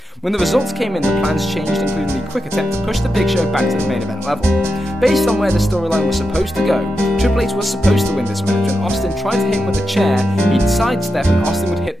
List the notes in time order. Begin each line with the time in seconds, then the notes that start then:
0.38 D#2 D#3 G3 A#3 D4, shaker
0.60 shaker
1.02 A#1 G3 A#3 D4, shaker
1.24 A#1 A#2, shaker
1.45 shaker
1.66 G3 A#3 D4, shaker
1.87 shaker
2.08 D#2 D#3, shaker
2.30 shaker
2.51 G3 A#3 D4, shaker
2.72 A#1, shaker
2.94 A#1 A#2, shaker
3.14 G3 A#3 D4, shaker
3.36 shaker
3.57 G3 C4 D#4, shaker
3.79 G#1 G#2, shaker
4.01 shaker
4.22 shaker
4.43 D#2 G3 C4 D#4, shaker
4.64 D#2 D#3, shaker
4.86 shaker
5.06 G3 C4 D#4, shaker
5.28 shaker
5.49 G#1 G#2, shaker
5.71 shaker
5.91 G3 C4 D#4, shaker
6.13 D#2, shaker
6.34 D#2 D#3, shaker
6.55 G3 C4 D#4, shaker
6.98 G3 A#3 D#4, shaker
7.19 C2 C3, shaker
7.40 shaker
7.62 shaker
7.83 G2 G3 A#3 D#4, shaker
8.05 G2, shaker
8.26 shaker
8.47 G3 A#3 D#4, shaker
8.68 shaker
8.89 C2 C3, shaker
9.10 shaker
9.31 G3 A#3 D#4, shaker
9.53 G2, shaker
9.74 G2, shaker
9.96 G3 A#3 D#4, shaker
10.17 shaker
10.38 F3 G#3 D4, shaker
10.60 A#1 A#2, shaker
10.81 shaker
11.02 shaker
11.23 F2 F3 G#3 D4, shaker
11.44 F2, shaker
11.66 shaker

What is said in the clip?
When the results came in, the plans changed, including the quick attempt to push the Big Show back to the main event level. Based on where the storyline was supposed to go, Triple H was supposed to win this match. When Austin tried to hit him with a chair, he'd sidestep and Austin would hit